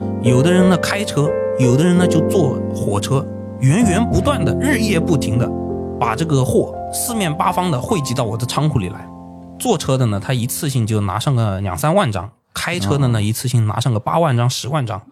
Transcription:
Already playing: G2 A3 C4 F4 G4 A#4
0.26 A4 C5
0.58 A#4 D5
1.26 A4 C5
1.63 G4 A#4
1.96 G2 A3 C4
2.00 F4 G4 A4 C5
3.80 F2 F5
4.11 C3
4.40 F3
4.71 A3
5.01 C4
5.36 F4
5.70 G4
6.03 A4
6.38 C5
6.73 F5
7.09 G5
7.47 A5
7.88 C6

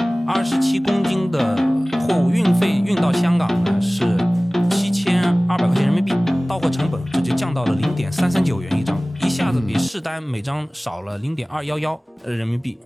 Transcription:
0.00 D#3 A#3
0.35 D#3 A#3
0.52 D#3 C4
0.88 D#3 A#3
1.04 D#3 A#3
1.39 D#3 A#3
1.57 D#3 C4
1.93 D#3 A#3
2.09 A#2 F3
2.45 A#2 F3
2.62 A#2 G3
2.97 A#2 F3
3.14 A#2 F3
3.49 A#2 F3
3.66 A#2 G3
4.01 A#2 F3
4.19 A#2 F3
4.54 A#2 F3
4.71 A#2 G3
5.07 A#2 F3
5.23 A#2 F3
5.59 A#2 F3
5.76 A#2 G3
6.10 A#2 F3
6.27 F2 C3
6.63 F2 C3
6.79 F2 D3
7.14 F2 C3
7.30 F2 C3
7.66 F2 C3
7.83 F2 D3
8.18 F2 C3
8.35 F2 C3
8.71 F2 C3
8.88 F2 D3
9.22 F2 C3
9.40 F2 C3
9.75 F2 C3

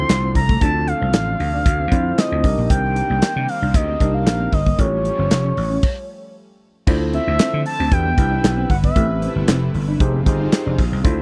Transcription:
Already playing: C3 D3 F3 A3 C4 E4 F4 C5 D5 C6
0.09 C2, snare, clap, closed hi-hat
0.22 C4
0.35 C2 A#5, muted clean electric guitar stroke, kick, open hi-hat
0.49 A3, kick
0.61 D2 C4 D4 F4 A4 A5, kick, closed hi-hat
0.87 F5, muted clean electric guitar stroke, closed hi-hat
1.01 C2 C4
1.13 A1, snare, clap, closed hi-hat
1.27 D4
1.39 D2, muted clean electric guitar stroke, open hi-hat
1.53 D4
1.66 D2, muted clean electric guitar stroke, kick, closed hi-hat
1.79 C4
1.91 F2 C4 D4 E4 F4 C5, kick, closed hi-hat
2.18 D#5, snare, clap, closed hi-hat
2.31 D2 C4
2.43 C2 D#3 G3 A#3 C4 D4 D#4 G4 A#4, kick, open hi-hat
2.57 A#1 A#3
2.69 C2 C4 G5, kick, closed hi-hat
2.96 muted clean electric guitar stroke, closed hi-hat
3.09 C2 A#3
3.22 snare, clap, closed hi-hat
3.36 C3 D4
3.48 F5, muted clean electric guitar stroke, open hi-hat
3.62 C2 D4
3.74 D2 D#5, muted clean electric guitar stroke, kick, closed hi-hat
3.88 C4
4.00 C2 D4 D#4 G4 A#4, kick, closed hi-hat
4.14 F5
4.26 A#1, snare, clap, closed hi-hat
4.40 C4
4.52 G1 D#5, muted clean electric guitar stroke, kick, open hi-hat
4.66 A#3, kick
4.78 A1 F3 G3 A3 C#4 F4 G4 A#4 C#5, kick, closed hi-hat
4.85 C#5
5.04 muted clean electric guitar stroke, closed hi-hat
5.18 G1 C4
5.31 F1, snare, clap, closed hi-hat
5.44 C#4
5.57 A1, muted clean electric guitar stroke, open hi-hat
5.70 C#4
5.83 kick, crash
6.87 D2 D3 F3 A3 C4 D4 E4 F4 A4 C5 E5, kick, crash
7.01 muted clean electric guitar stroke
7.13 C4 E5, closed hi-hat
7.27 D2
7.39 C4, snare, clap, closed hi-hat
7.54 D3
7.65 A5, muted clean electric guitar stroke, open hi-hat
7.79 D2 C4
7.91 E2 E3 D4 F#4 G4 B4 G5, kick, closed hi-hat
8.05 B3
8.18 C2 D4 E4 G4 B4, muted clean electric guitar stroke, kick, closed hi-hat
8.31 D4
8.44 B1, snare, clap, closed hi-hat
8.57 C4
8.70 G1 F#5, muted clean electric guitar stroke, kick, open hi-hat
8.83 B3 E5, kick
8.96 A1 C3 A3 C4 E4 G4 B4, kick, closed hi-hat
9.22 C4, closed hi-hat
9.36 G1
9.48 F1 C4, snare, clap, closed hi-hat
9.74 G1, muted clean electric guitar stroke, open hi-hat
9.88 D4
10.00 F1 D#3 G#3 C4 D#4 F4 G4 G#4 C5, kick, closed hi-hat
10.14 C4
10.26 G1 D#4 G4 G#4 C5, muted clean electric guitar stroke, kick, closed hi-hat
10.40 D#4
10.53 snare, clap, closed hi-hat
10.66 F1 D4
10.78 A#1, muted clean electric guitar stroke, kick, open hi-hat
10.92 C2 C4
11.04 D2 D3 F3 A3 C4 D4 E4 F4 A4 C5 E5, kick, closed hi-hat
11.18 muted clean electric guitar stroke

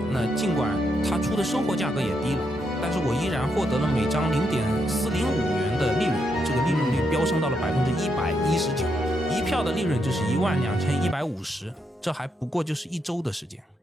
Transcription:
Already playing: D3 E3 G#3 E4 F#4 B4
0.02 D5
0.11 D2 A3 F#4 F#5
0.33 F#3 A4 D5
0.52 A3 D4 F#4 D5 F#5
0.73 D2 F#3 A4 D5
0.93 A3 F#4 F#5
1.15 F#3 A4 D5
1.35 D2 A3 B3 D4 F#4 D5 F#5
1.56 F#3 A3 A4 D5
1.76 G#3 A3 F#4 F#5
1.97 D2 F#3 A3 A4 D5
2.18 F#3 A3 F#4 F#5
2.39 E3 F#3 A4 D5
2.59 D2 D3 A3 B3 F#4 B4 F#5
2.80 F#3 A4 D5
3.01 A3 F#4 F#5
3.20 D2 F#3 A3 A4 D5
3.43 A3 F#4 F#5
3.63 F#3 A4 D5
3.83 D2 D3 A3 F#4 F#5
4.05 F#3 A4 D5
4.26 A3 F#4 F#5
4.45 D2 E3 F#3 A4 D5
4.67 F#3 A3 F#4 F#5
4.88 D#3 F#3 G#3 A4 D5
4.94 D#4
4.99 F#4
5.03 A#4
5.08 D#2 D#3 A#3 F#4 D#5 F#5
5.29 F#3 D#4 A#4
5.50 D#3 G#3 F#4 D#5
5.70 D#2 F#3 A#3 D#4 F#4 A#4 F#5
5.92 D#3 F#4 D#5
6.11 F#3 D#4 G#4 A#4 G#5
6.31 D#2 D#3 F#4 A#4 D#5 A#5
6.54 F#3 D#4 A#4
6.72 D#3 F#4 B4 D#5 B5
6.93 D#2 F#3 D#4 A#4 A#5
7.15 D#3 G#3 F#4 D#5
7.36 F#3 D#4 A#4
7.55 D#2 D#3 F#4 D#5 F#5
7.76 F#3 D#4 A#4
7.96 D#3 F#4 G#4 D#5 G#5
8.17 D#2 F#3 G#3 D#4 A#4
8.37 D#3 F#3 F#4 D#5
8.57 F#3 G#3 D#4 A#4
8.79 D#2 D#3 A#3 F#4 D#5 F#5
8.99 F#3 D#4 A#4
9.20 D#3 F#4 D#5
9.40 D#2 F#3 D#4 A#4
9.61 D#3 A#3 F#4 D#5
9.81 F#2 F#3 G#3 D#4 A#4
9.90 C#4
9.95 F#4
9.99 F#3 A#4
10.03 F#1 F#2 A#3 F#4 A#4 C#5 A#5
10.24 F#3 C#4 A#4
10.44 A#3 F#4 C#5 F#5
10.65 F#1 F#2 F#3 A#3 C#4 A#4
10.86 A#3 F#4 C#5
11.07 F#3 C#4 A#4

